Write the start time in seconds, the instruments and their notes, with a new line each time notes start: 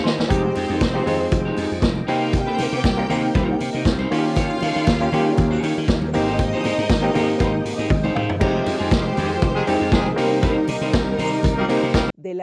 Already playing: clav C#4 F4 G4
0.04 slap bass D#3, clean electric guitar D#4 G4 D#5, clav C5, snare
0.19 muted clean electric guitar stroke, snare, high conga
0.29 slap bass F1, tonewheel organ F3 G#3 D#4 G4, clav G#3 C4 D#4 G4, clean electric guitar G#3 D#4 G4, string section C4 C5, kick, closed hi-hat, muted conga
0.44 muted clean electric guitar stroke
0.55 slap bass F2, clean electric guitar G#3 D#4 G4, open hi-hat, muted conga
0.68 slap bass F2, clean electric guitar G#3 D#4 G4
0.81 slap bass F1, kick, snare, closed hi-hat, high conga
0.94 clav G#3 C4 D#4 G4, muted clean electric guitar stroke
1.06 slap bass F2, clean electric guitar G#3 D#4 G4, clav G#3 C4 D#4 F4, open hi-hat, low conga
1.19 muted clean electric guitar stroke
1.31 slap bass F1, muted clean electric guitar stroke, kick, closed hi-hat, muted conga, low conga
1.45 clean electric guitar G#3 D#4 G4
1.57 slap bass F2, clean electric guitar G#3 D#4 G4, open hi-hat, muted conga
1.70 slap bass F2, muted clean electric guitar stroke
1.82 slap bass F1, muted clean electric guitar stroke, kick, snare, closed hi-hat, high conga
1.95 muted clean electric guitar stroke, high conga
2.07 slap bass C3, tonewheel organ D#3 A#3 C4, clav A#3 C4 D#4 G4, clean electric guitar D#4 A#4 C5, string section G4 G5, open hi-hat
2.21 clean electric guitar D#4 A#4 C5
2.32 muted clean electric guitar stroke, kick, closed hi-hat, muted conga
2.47 clean electric guitar D#4 A#4 C5
2.59 slap bass C3, clean electric guitar D#4 A#4 C5, open hi-hat, muted conga
2.72 slap bass C3, muted clean electric guitar stroke
2.84 slap bass C2, kick, snare, closed hi-hat, high conga
2.97 clav A#3 C4 D#4 G4, muted clean electric guitar stroke
3.09 slap bass C3, clav A#3 C4 D#4 G4, clean electric guitar D#4 A#4 C5, open hi-hat, low conga
3.23 muted clean electric guitar stroke
3.34 slap bass C2, clean electric guitar D#4 A#4 C5, kick, closed hi-hat, muted conga, low conga
3.48 muted clean electric guitar stroke
3.59 slap bass C3, muted clean electric guitar stroke, open hi-hat, muted conga
3.73 slap bass C3, clean electric guitar D#4 A#4 D#5
3.85 slap bass C2, muted clean electric guitar stroke, kick, snare, closed hi-hat, high conga
3.99 clean electric guitar D#4 A#4 C5, high conga
4.11 slap bass D#3, clav A#3 C#4 F4 F#4, tonewheel organ A#3 C#4 G4, clean electric guitar D#4 G4 C#5, string section F4 F5, open hi-hat
4.18 clav G4
4.25 muted clean electric guitar stroke
4.36 clean electric guitar D#4 G4 C#5, kick, closed hi-hat, muted conga
4.50 muted clean electric guitar stroke
4.61 slap bass D#3, clean electric guitar D#4 G4 C#5, open hi-hat, muted conga
4.75 slap bass D#3, clean electric guitar D#4 G4 C#5
4.87 slap bass D#2, kick, snare, closed hi-hat, high conga
5.01 clav A#3 C#4 F4 G4, muted clean electric guitar stroke
5.12 slap bass D#3, clav A#3 C#4 F4 G4, clean electric guitar D#4 G4 C#5, open hi-hat, low conga
5.26 muted clean electric guitar stroke
5.37 slap bass D#2, muted clean electric guitar stroke, kick, closed hi-hat, muted conga, low conga
5.51 clean electric guitar D#4 G4 C#5
5.63 slap bass D#3, clean electric guitar D#4 G4 C#5, open hi-hat, muted conga
5.76 slap bass D#3, muted clean electric guitar stroke
5.88 slap bass D#2, muted clean electric guitar stroke, kick, snare, closed hi-hat, high conga
6.02 muted clean electric guitar stroke, high conga
6.13 slap bass G#1, tonewheel organ G#3 C4, clav A#3 C4 D#4 G4, clean electric guitar D#4 G4 C5, string section D#4 D#5, open hi-hat
6.27 clean electric guitar D#4 G4 C5
6.39 muted clean electric guitar stroke, kick, closed hi-hat, muted conga
6.53 clean electric guitar D#4 G4 C5
6.64 slap bass G#2, clean electric guitar D#4 G4 C5, open hi-hat, muted conga
6.78 slap bass G#2, muted clean electric guitar stroke
6.89 slap bass G#1, kick, snare, closed hi-hat, high conga
7.02 clav A#3 C4 D#4 G4, muted clean electric guitar stroke
7.14 slap bass G#2, clav A#3 C4 D#4 G4, clean electric guitar D#4 G4 C5, open hi-hat, low conga
7.28 muted clean electric guitar stroke
7.39 slap bass G#1, clean electric guitar D#4 G4 C5, kick, closed hi-hat, muted conga, low conga
7.53 muted clean electric guitar stroke
7.64 slap bass G#2, muted clean electric guitar stroke, open hi-hat
7.78 slap bass G#2, clean electric guitar D#4 G4 D#5
7.90 slap bass G#1, clav D#5, muted clean electric guitar stroke, kick, high tom, high conga
8.04 clean electric guitar D#4 G4 C5, mid tom, high conga
8.15 slap bass G#2, clean electric guitar D#4 G4 C5, clav F5, mid tom
8.29 muted clean electric guitar stroke, floor tom
8.40 slap bass F1, tonewheel organ D#3 G#3 F4 G4, clav G#3 C4 D#4 G4, clean electric guitar G#3 D#4 G4, string section G#3 G4 C5, kick, crash, muted conga
8.54 muted clean electric guitar stroke
8.66 slap bass F2, muted clean electric guitar stroke, open hi-hat, muted conga
8.79 slap bass F2, clean electric guitar G#3 D#4 G#4
8.91 slap bass F1, muted clean electric guitar stroke, kick, snare, closed hi-hat, high conga
9.05 muted clean electric guitar stroke
9.17 slap bass F2, clean electric guitar G#3 D#4 G#4, open hi-hat, low conga
9.32 muted clean electric guitar stroke
9.42 slap bass F1, muted clean electric guitar stroke, kick, closed hi-hat, muted conga
9.55 horn section D#3 G#3 C4 G#4, muted clean electric guitar stroke
9.67 slap bass F2, clav G3 C4 D#4 G4, clean electric guitar G#3 D#4 G4, open hi-hat
9.73 clav G#3
9.81 slap bass F2, clean electric guitar G#3 D#4 G4
9.92 slap bass F1, horn section D#3 G#3 C4 G#4, kick, snare, closed hi-hat, high conga
10.06 muted clean electric guitar stroke, high conga
10.16 slap bass C3, string section G3 D#4 A#4, clav A#3 C4 D#4 G4, tonewheel organ A#3 C4, clean electric guitar D#4 A#4 C5, open hi-hat
10.31 muted clean electric guitar stroke
10.42 clean electric guitar D#4 A#4 C5, kick, closed hi-hat, muted conga
10.57 muted clean electric guitar stroke
10.68 slap bass C3, muted clean electric guitar stroke, open hi-hat, muted conga
10.81 slap bass C3, clean electric guitar D#4 A#4 C5
10.93 slap bass C2, muted clean electric guitar stroke, kick, snare, closed hi-hat, high conga
11.08 muted clean electric guitar stroke
11.19 slap bass C3, clean electric guitar D#4 A#4 C5, open hi-hat, low conga
11.32 muted clean electric guitar stroke
11.43 slap bass C2, muted clean electric guitar stroke, kick, closed hi-hat, muted conga, low conga
11.57 horn section G3 A#3 D#4 A#4, muted clean electric guitar stroke
11.68 slap bass C3, clav A#3 C4 D#4 G4, clean electric guitar D#4 A#4 C5, open hi-hat
11.83 slap bass C3, clean electric guitar D#4 A#4 C5
11.94 slap bass C2, horn section G3 A#3 D#4 A#4, muted clean electric guitar stroke, kick, snare, closed hi-hat, high conga